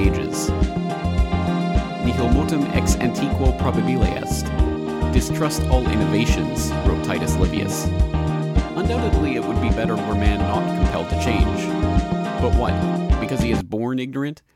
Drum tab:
HH |x-xx-xxxx-xx--ox|xxxx--xxxxxx--ox|x-xx--xxxxxx-xox|x-xx--xxx-xx--ox|
SD |----o-------o---|----o-------o---|----o-------o-o-|----o-------o-o-|
BD |o---o---o---o---|o---o---o---o---|o---o---o---o---|o---o---o---o---|

HH |x-xx--xxxxxx-xox|x-xx--xxxxxx----|
SD |----o-------o---|----o-------o-oo|
BD |o---o---o---o---|o---o---o---o---|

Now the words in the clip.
ages. Nihil motum ex antiquo probabile est. Distrust all innovations, wrote Titus Livius. Undoubtedly, it would be better were man not compelled to change. But what? Because he is born ignorant?